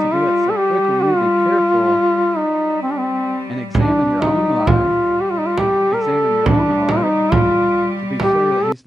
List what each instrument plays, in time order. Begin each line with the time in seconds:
Already playing: cello section G3, duduk D#4
0.13 duduk F4
0.50 duduk A4
0.57 duduk G4
1.03 duduk F4
2.37 duduk D#4
2.82 duduk C4
2.90 duduk D4
2.98 duduk C4
3.75 cello section G3, duduk D4, frame drum
4.21 duduk D#4, frame drum
4.67 duduk F4, frame drum
5.21 duduk G4
5.30 duduk F4
5.38 duduk D#4
5.46 duduk F4
5.58 duduk G4, frame drum
5.94 duduk A#4
6.02 duduk A4
6.46 duduk D4, frame drum
6.89 duduk D#4, frame drum
6.97 duduk F4
7.03 duduk D#4
7.32 duduk F4, frame drum
8.20 duduk G4, frame drum
8.64 duduk A4